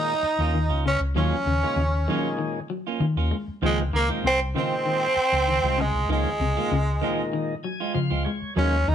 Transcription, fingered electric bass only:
0.23 muted fingered electric bass stroke
0.39 D#2
0.69 C#2
1.00 C#2
1.15 D#2
1.46 D#2
1.76 D#2
3.00 D#3
3.16 D#2
3.48 muted fingered electric bass stroke
3.62 C#2
3.93 C#2
4.24 C2
5.16 muted fingered electric bass stroke
5.32 C#2
5.63 C2
5.94 C2
6.09 C#2
6.40 C#2
6.71 C#2
7.95 C#3
8.11 C#2
8.42 muted fingered electric bass stroke
8.56 D#2
8.88 D#2

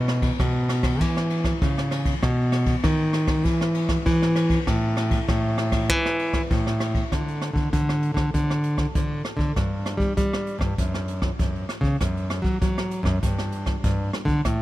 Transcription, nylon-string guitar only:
Already playing: B2
0.40 B2
1.01 E3
1.62 C#3
2.23 B2
2.84 D#3
3.45 E3
4.06 E3
4.67 A2
5.28 A2
5.89 E3
6.51 A2
7.12 D3
7.53 D3
7.73 D3
8.14 D3
8.34 D3
8.95 D3
9.37 D3
9.56 G2
9.97 G3
10.17 G3
10.59 G2
10.78 F#2
11.39 F#2
11.81 C#3
12.01 F#2
12.42 F#3
12.62 F#3
13.03 F#2
13.23 G2
13.84 G2
14.25 D3
14.45 A2

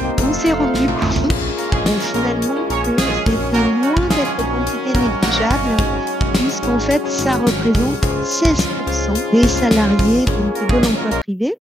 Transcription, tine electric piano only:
Already playing: A#3 C4 D#4 G4 A#4
0.04 A#3 C4 D#4 G4
0.17 A3 C4 D#4 F4
0.59 A3 C4 D#4 F4
0.88 A3 C4 D#4 F4
1.30 C#4 F4 G#4 A#4 C#5
2.14 C#4 F4 G#4 A#4 C#5
2.56 C#4 F4 G#4 A#4 C#5
3.26 C#4 D#4 F#4 A#4 C#5
4.38 C#4 D#4 F#4 A#4 C#5
4.94 C#4 D#4 F#4 A#4 C#5
5.22 D#5 F#5
5.36 C#5 F5
5.65 C5 D#5
5.78 C#4 D#4 F#4 G#4 C#5
6.62 C#4 D#4 F#4 G#4 C#5
7.04 C#4 D#4 F#4 G#4 C#5
8.02 C#4 F4 G#4 C5 C#5
8.86 C#4 F4 G#4 C5 C#5
9.43 C#4 F4 G#4 C5 C#5
10.27 C#4 F4 G#4 A#4 C#5
11.10 C#4 F4 G#4 A#4 D#5

